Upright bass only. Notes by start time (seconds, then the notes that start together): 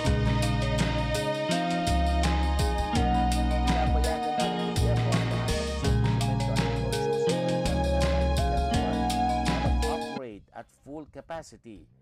0.07 A#1
1.87 C#2
2.79 C#2
2.96 B1
4.76 A#1
5.49 C#2
5.85 A#1
7.65 C#2
8.57 C#2
8.74 B1